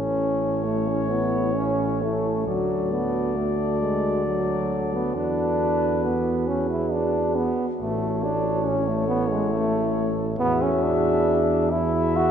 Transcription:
Already playing: A1 C#4 E4 A4 C#5
0.64 A3
0.88 C#4
1.10 B3
1.55 C#4
2.02 A3
2.46 D2 F#3 F#4 D5
2.92 B3
3.36 A3
3.81 G#3
4.27 F#3
4.94 B3
5.15 E2 D4 B4
6.04 B3
6.47 C#4 G#4
6.70 E4
6.92 D4
7.35 B3
7.80 A1 A3 A4 C#5
8.24 D4
8.66 C#4
8.88 A3
9.08 B3 E4
9.31 G#3
9.51 A3
10.38 E2 B3 F#4 G#4 E5
10.62 C#4
10.84 D4
11.71 E4 F#4 G#4 E5
12.17 F#4

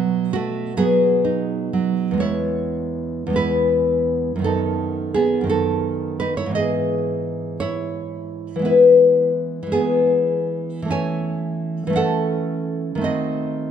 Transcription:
Already playing: B2 F#3
0.33 A3 F#4
0.77 F#3 B3 G#4
1.25 D#4
1.73 F#3
2.11 E2 G#3
2.18 B3 E4 C#5
3.27 E2 G#3
3.33 B3 E4 B4
4.36 F#2 D#3
4.42 B3 A4
4.46 D#4
5.14 B3 G#4
5.41 F#2 D#3
5.47 B3 D#4 A4
6.20 D#4 B4
6.37 E4 C#5
6.46 G#2 E3
6.51 B3 D#5
6.56 G#4
7.60 E4 C#5
8.56 E3 G#3
8.62 B3 E4 B4
9.63 E3
9.67 G#3
9.72 B3 G#4
10.82 E3 A3
10.88 C#4 C#5 G#5
11.87 E3 A3
11.93 C#4 A4 F#5
12.95 D#3 A3
13.02 C4 F#4 D#5

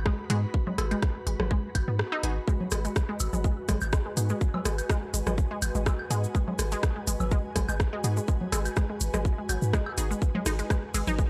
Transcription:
Already playing: F#4 B4 B5
0.06 G#3, kick, cross-stick
0.30 G#2 G#3 B3 D#4 F#4 G#4, closed hi-hat
0.54 kick
0.67 G#3, low conga
0.78 G#1, cross-stick, closed hi-hat, high woodblock
0.91 G#3, closed hi-hat, claves
1.02 kick, cross-stick, closed hi-hat
1.27 G#1 G#3, closed hi-hat
1.40 G#1, cross-stick, low conga
1.51 G#3, kick
1.75 G#1, kick, closed hi-hat, claves
1.88 G#2 B3
1.99 cross-stick
2.12 D#4, claves, high woodblock
2.23 G#1 B3 D#4 F#4 G#4, closed hi-hat
2.48 G#3, kick, shaker
2.61 low conga
2.71 G#1 G#3, cross-stick, closed hi-hat, shaker
2.85 G#3 G#5, closed hi-hat, shaker
2.96 kick, cross-stick, closed hi-hat, shaker
3.09 G#3
3.20 G#1, closed hi-hat, high woodblock, shaker
3.33 G#1 G#3, low conga, shaker
3.44 G#3, kick, shaker
3.69 G#1 G#3, kick, cross-stick, closed hi-hat, low conga, shaker
3.81 G#1, claves, shaker
3.93 G#3, kick, cross-stick, shaker
4.06 G#3
4.17 G#2 B3 D#4 F#4 G#4, closed hi-hat, shaker
4.29 G#3, shaker
4.41 kick, shaker
4.54 G#3, low conga, high woodblock
4.65 G#1 G#3, cross-stick, closed hi-hat, shaker
4.78 closed hi-hat, claves, shaker
4.89 G#3, kick, cross-stick, closed hi-hat, shaker
5.14 G#1 G#3, closed hi-hat, shaker
5.27 G#1 G#3, cross-stick, low conga, shaker
5.38 kick, shaker
5.51 G#3
5.62 G#1, closed hi-hat, claves, shaker
5.75 G#1 G#3, shaker
5.86 G#3, kick, cross-stick, high woodblock, shaker
5.99 claves
6.10 G#2 G#3 B3 D#4 F#4 G#4, closed hi-hat, shaker
6.24 shaker
6.35 G#3, kick, shaker
6.48 G#3, low conga
6.59 G#1, cross-stick, closed hi-hat, shaker
6.72 G#3, closed hi-hat, shaker
6.83 kick, cross-stick, closed hi-hat, shaker
6.96 G#3
7.07 G#1 G#3, closed hi-hat, shaker
7.20 G#1, low conga, high woodblock, shaker
7.31 G#3, kick, shaker
7.56 G#1 G#3, kick, cross-stick, closed hi-hat, low conga, shaker
7.68 G#1 G#3, claves, shaker
7.80 kick, cross-stick, shaker
7.93 G#3
8.04 G#2 B3 D#4 F#4 G#4, closed hi-hat, shaker
8.17 G#3, shaker
8.28 G#3, kick, shaker
8.41 low conga
8.52 G#1 G#3, cross-stick, closed hi-hat, high woodblock, shaker
8.65 closed hi-hat, claves, shaker
8.76 G#3, kick, cross-stick, closed hi-hat, shaker
8.90 G#3
9.00 G#1, closed hi-hat, shaker
9.14 G#1 G#3, cross-stick, low conga, shaker
9.25 kick, shaker
9.38 G#3
9.49 G#1 F#3, closed hi-hat, claves, shaker
9.62 G#2, shaker
9.73 G#3, kick, cross-stick, shaker
9.86 claves, high woodblock
9.98 G#1 B3 D#4 F#4 G#4, closed hi-hat, shaker
10.11 G#3, shaker
10.22 kick, shaker
10.35 G#3, low conga
10.46 G#1 D#4, cross-stick, closed hi-hat, ride, shaker
10.59 G#3 F#5, closed hi-hat, shaker
10.70 G#3, kick, cross-stick, closed hi-hat, shaker
10.94 G#1 G#3, closed hi-hat, ride, high woodblock, shaker
11.07 G#1 D#4, low conga, shaker
11.19 G#3, kick, shaker

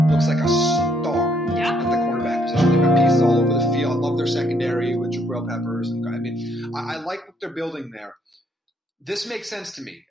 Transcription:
Already playing: D#3
0.09 A#3
0.44 F4
0.77 A#3
1.13 F4
1.47 A#3
1.84 F4
2.20 D#4
2.54 A#2 D3
2.58 F3 A#3 C4
2.62 F4

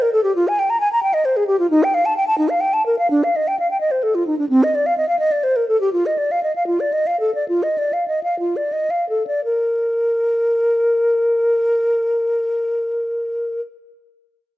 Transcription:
0.02 A#4
0.13 A4
0.24 G4
0.35 F4
0.48 G#5
0.59 G5
0.70 A#5
0.80 G#5
0.93 A#5
1.03 G5
1.14 D#5
1.25 C5
1.36 G#4
1.47 G4
1.59 F4
1.70 D#4
1.83 G5
1.94 F5
2.05 A5
2.17 G5
2.27 A5
2.38 D#4
2.49 F5
2.61 G5
2.73 A5
2.86 A#4
2.99 F5
3.11 D4
3.24 F5
3.36 D#5
3.48 G5
3.59 F5
3.71 G5
3.81 D#5
3.91 C5
4.03 A4
4.15 F4
4.27 D#4
4.39 D4
4.49 C4
4.63 D#5
4.75 D5
4.86 F5
4.98 D#5
5.09 F5
5.19 D#5
5.32 D5
5.44 C5
5.56 A#4
5.69 A4
5.81 G4
5.93 F4
6.06 D#5
6.18 D5
6.31 F5
6.43 D#5
6.56 F5
6.67 F4
6.80 D5
6.93 D#5
7.07 F5
7.20 A4
7.35 D5
7.49 F4
7.63 D#5
7.78 D5
7.93 F5
8.08 D#5
8.23 F5
8.39 F4
8.56 D5
8.73 D#5
8.90 F5
9.09 A4
9.27 D5
9.45 A#4

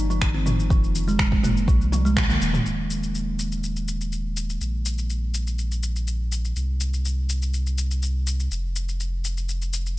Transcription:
Already playing: G1
0.10 F3, shaker
0.21 D#3, finger snap, kick, shaker
0.34 C4
0.46 F3, mid tom, shaker
0.60 shaker
0.70 F1 F3, kick, shaker
0.84 shaker
0.95 shaker
1.08 G#3, shaker
1.19 G#3, finger snap, kick, mid tom, shaker
1.32 kick
1.43 F1 A#3, mid tom, shaker
1.57 shaker
1.68 C2 F3, kick, shaker
1.81 shaker
1.92 F3, high tom, shaker
2.05 G#3, shaker
2.17 D#3, finger snap, kick, mid tom, shaker
2.29 A#3, mid tom, shaker
2.41 D#1, shaker
2.54 mid tom, shaker
2.65 D#1, shaker
2.90 shaker
3.03 shaker
3.15 shaker
3.39 shaker
3.52 shaker
3.64 shaker
3.76 shaker
3.88 shaker
4.01 shaker
4.12 shaker
4.37 shaker
4.50 shaker
4.61 A#1, shaker
4.86 shaker
4.98 shaker
5.10 shaker
5.34 shaker
5.47 shaker
5.59 shaker
5.72 shaker
5.83 shaker
5.96 shaker
6.07 shaker
6.32 shaker
6.45 shaker
6.56 C2, shaker
6.81 shaker
6.94 shaker
7.05 shaker
7.29 shaker
7.42 shaker
7.54 shaker
7.67 shaker
7.78 shaker
7.91 shaker
8.03 shaker
8.27 shaker
8.40 shaker
8.51 F1, shaker
8.76 shaker
8.89 shaker
9.00 shaker
9.24 shaker
9.37 shaker
9.49 shaker
9.62 shaker
9.73 shaker
9.86 shaker

